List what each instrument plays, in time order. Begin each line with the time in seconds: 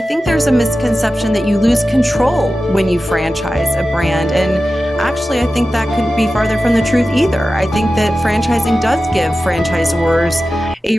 Already playing: pan flute E5
0.26 fretless electric bass A1, steel-string acoustic guitar A2 D3 A3 D4 E4 A4, grand piano A3, string section A4 D5 D6, pan flute D5
0.73 steel-string acoustic guitar A3 D4 E4 A4
1.21 grand piano E4 A4 D5
1.68 fretless electric bass A1, pan flute D5
2.14 fretless electric bass A1, steel-string acoustic guitar A3 D4 E4 A4, grand piano E4 A4 D5
2.62 pan flute A4
3.07 steel-string acoustic guitar A3 D4 E4 A4, grand piano E4 A4 D5, pan flute A4
3.55 fretless electric bass C#2, pan flute E5
4.00 fretless electric bass D2, steel-string acoustic guitar D3 F3 A3 D4 E4 A4, grand piano D3, string section D5, pan flute D5
4.48 steel-string acoustic guitar A3 D4 E4 A4
4.94 grand piano D4 E4 F4
5.42 fretless electric bass D2
5.87 steel-string acoustic guitar A3 D4 A4, grand piano D4 F4, pan flute F5
6.35 fretless electric bass A1, pan flute E5
6.80 fretless electric bass G1, steel-string acoustic guitar A3 D4 E4 A4, grand piano D4 E4 F4
7.27 fretless electric bass D2
7.72 fretless electric bass E1, grand piano E3, steel-string acoustic guitar E3 G#3 D4 E4 B4, string section G#4 B5, pan flute G#5
8.18 steel-string acoustic guitar D4 E4 B4
8.64 grand piano D4 E4 G#4, pan flute F#5
9.12 fretless electric bass E1
9.57 fretless electric bass E1, steel-string acoustic guitar G#3 D4 E4 B4, grand piano D4 E4 G#4, pan flute E5
10.50 steel-string acoustic guitar G#3 D4 E4, grand piano D4 E4 G#4, pan flute G#5
10.54 steel-string acoustic guitar B4